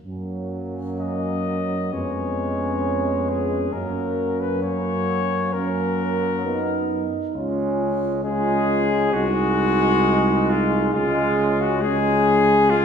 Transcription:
0.06 1.94 F#2 medium
0.06 1.95 F#3 medium
0.06 1.94 A#3 medium
0.06 1.88 C#4 medium
1.00 1.94 D#5 medium
1.92 3.73 F2 medium
1.92 3.74 G#3 medium
1.92 3.72 B3 medium
1.92 3.70 C#4 medium
1.92 3.31 C#5 medium
3.29 3.74 G#4 medium
3.73 7.04 F#2 medium
3.73 4.62 F#3 medium
3.73 4.61 A#3 medium
3.73 4.61 C#4 medium
3.73 4.42 A#4 medium
4.40 4.62 B4 medium
4.62 5.53 F#3 medium
4.62 5.53 A#3 medium
4.62 5.52 C#4 medium
4.62 5.55 C#5 medium
5.53 7.04 F#3 medium
5.53 6.46 A#3 medium
5.53 6.27 C#4 medium
5.53 7.34 A#4 medium
6.44 7.08 B3 medium
6.44 7.33 D#4 medium
7.34 9.14 C#2 medium
7.34 8.21 G#3 medium
7.34 8.21 C#4 medium
7.34 8.24 F4 medium
8.23 9.12 G#3 medium
8.23 9.15 C#4 medium
8.23 9.12 F4 medium
8.23 9.15 G#4 medium
9.13 10.93 C2 medium
9.13 10.93 G#3 medium
9.13 10.90 G#3 medium
9.13 10.91 D#4 medium
9.13 10.51 F#4 loud
10.49 10.93 F4 medium
10.93 12.84 C#2 medium
10.93 11.80 G#3 medium
10.93 11.82 C#4 medium
10.93 11.62 F4 loud
11.61 11.83 F#4 medium
11.82 12.69 G#3 medium
11.82 12.54 C#4 medium
11.82 12.71 G#4 loud
12.70 12.84 G#3 medium
12.70 12.84 C#4 medium
12.70 12.84 F4 loud

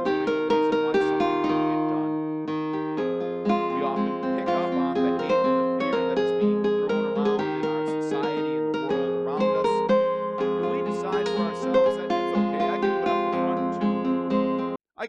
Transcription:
0.05 0.99 D#3 medium
0.05 0.52 D#4 soft
0.05 0.27 G4 medium
0.27 0.49 A#4 loud
0.50 1.43 D#4 medium
0.50 0.71 A#4 loud
0.72 0.94 A#4 loud
0.94 1.69 G4 loud
1.00 1.48 D#3 medium
1.20 1.95 F4 medium
1.44 2.95 D#4 medium
1.49 2.46 D#3 medium
2.48 2.97 D#3 medium
2.73 2.95 G4 soft
2.97 4.46 F2 medium
2.97 3.69 G#4 medium
3.20 3.49 F4 soft
3.45 3.96 G#3 soft
3.49 4.47 F4 medium
3.70 3.96 C4 soft
3.96 4.71 G#3 medium
3.96 4.22 C4 soft
4.23 4.71 C4 soft
4.46 5.92 F2 medium
4.46 5.29 F4 medium
4.72 4.95 C4 soft
4.95 5.43 C4 medium
4.95 5.19 G#4 medium
5.19 5.44 A#4 medium
5.29 5.79 C5 medium
5.44 5.90 C4 medium
5.44 5.90 G#4 soft
5.80 5.93 C#5 medium
5.93 7.39 F2 medium
5.93 6.16 A#4 medium
6.17 6.63 G#4 medium
6.41 6.89 G#3 medium
6.64 6.89 G#4 medium
6.89 7.14 G#3 medium
6.89 7.25 A#4 medium
7.15 7.39 G#3 soft
7.25 7.38 G#4 medium
7.39 8.89 D#3 medium
7.39 7.63 G4 medium
7.63 8.11 A#4 medium
7.88 8.35 D#4 medium
8.11 8.23 G#4 medium
8.23 8.73 A#4 medium
8.37 8.85 D#4 medium
8.74 8.88 A#4 medium
8.89 10.38 F2 medium
8.89 9.90 G#4 medium
9.37 9.88 G#3 medium
9.37 9.64 C5 medium
9.64 9.89 A#4 medium
9.89 10.85 G#3 medium
9.89 10.63 C5 medium
10.38 11.83 F2 medium
10.38 11.11 G#4 medium
10.63 11.26 F4 soft
10.86 11.36 G#3 medium
11.12 11.61 G#4 medium
11.26 11.74 A#4 medium
11.36 12.34 G#3 medium
11.62 11.86 C4 soft
11.74 11.86 C5 medium
11.84 13.31 F2 medium
11.84 12.60 G#4 medium
12.10 12.59 F4 medium
12.35 12.83 G#3 medium
12.60 13.05 F4 medium
12.82 13.81 G#3 medium
12.82 13.33 G4 medium
13.06 14.30 F4 medium
13.32 14.76 F2 medium
13.32 13.55 C4 soft
13.57 14.03 C4 soft
13.81 14.29 G#3 medium
14.05 14.56 C4 soft
14.30 14.76 G#3 medium
14.30 14.76 C5 soft
14.58 14.76 C4 soft

